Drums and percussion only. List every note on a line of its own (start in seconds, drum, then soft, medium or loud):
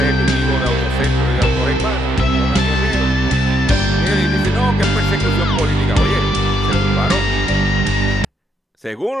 0.28 snare loud
0.28 ride loud
0.66 ride medium
1.04 ride medium
1.42 kick loud
1.42 ride loud
1.80 ride medium
2.18 kick medium
2.18 ride medium
2.55 snare loud
2.55 ride loud
2.93 ride medium
3.31 ride medium
3.69 kick loud
3.69 crash loud
4.06 ride medium
4.44 ride medium
4.83 snare loud
4.83 ride loud
5.20 ride medium
5.58 ride medium
5.97 kick loud
5.97 ride loud
6.35 ride medium
6.73 ride medium
7.10 snare loud
7.10 ride loud
7.48 ride medium
7.86 ride medium